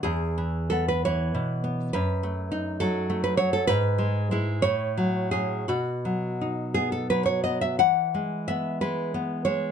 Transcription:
\new Staff \with { instrumentName = "Nylon-string guitar" } { \time 6/8 \key e \major \tempo 4. = 61 << { gis'4 a'16 b'16 cis''4. | b'4. a'8. b'16 cis''16 a'16 | b'4. cis''4 gis'8 | fis'4. gis'16 a'16 b'16 cis''16 dis''16 e''16 |
fis''4 e''8 b'4 cis''8 | } \\ { e,8 e8 b8 e8 b,8 b8 | fis,8 a8 dis'8 fis8 a8 fis8 | gis,8 gis8 <gis e'>8 a,8 fis8 <fis cis'>8 | b,8 fis8 dis'8 b8 fis8 b8 |
e8 gis8 b8 gis8 b8 gis8 | } >> }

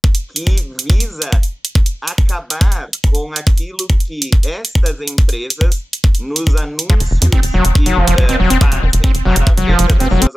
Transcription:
<<
  \new Staff \with { instrumentName = "Acid bass" } { \clef bass \time 4/4 \tempo 4 = 140 r1 | r1 | r1 | r1 |
f16 r8. c'16 r16 ges16 r8 ges16 f16 f16 f16 c'16 ges16 c'16 | f16 r8. c'16 r16 ges16 r8 ges16 f16 f16 f16 c'16 ges16 c'16 | }
  \new Staff \with { instrumentName = "Analog synth bass" } { \clef bass \time 4/4 r1 | r1 | r1 | r1 |
r16 f,,16 f,,16 f,16 r16 f,,16 f,,16 f,,16 r16 ges,,16 ges,,16 ges,,16 r16 f,,16 f,,16 f,,16 | r16 f,,16 f,,16 f,,16 r16 f,,16 f,,16 f,,16 r16 f,,16 f,,16 f,,16 r16 f,,16 f,,16 f,,16 | }
  \new DrumStaff \with { instrumentName = "Drums" } \drummode { \time 4/4 <hh bd>16 hh8 hh16 <hh bd>16 hh8 hh16 <hh bd>16 hh8 hh16 <hh bd>16 hh8 hh16 | <hh bd>16 hh8 hh16 <hh bd>16 hh8 hh16 <hh bd>16 hh8 hh16 <hh bd>16 hh8 hh16 | <hh bd>16 hh8 hh16 <hh bd>16 hh8 hh16 <hh bd>16 hh8 hh16 <hh bd>16 hh8 hh16 | <hh bd>16 hh8 hh16 <hh bd>16 hh8 hh16 <hh bd>16 hh8 hh16 <hh bd>16 hh8 hh16 |
<hh bd>16 hh8 hh16 <hh bd>16 hh8 hh16 <hh bd>16 hh8 hh16 <hh bd>16 hh8 hh16 | <hh bd>16 hh8 hh16 <hh bd>16 hh8 hh16 <hh bd>16 hh8 hh16 <hh bd>16 hh8 hh16 | }
>>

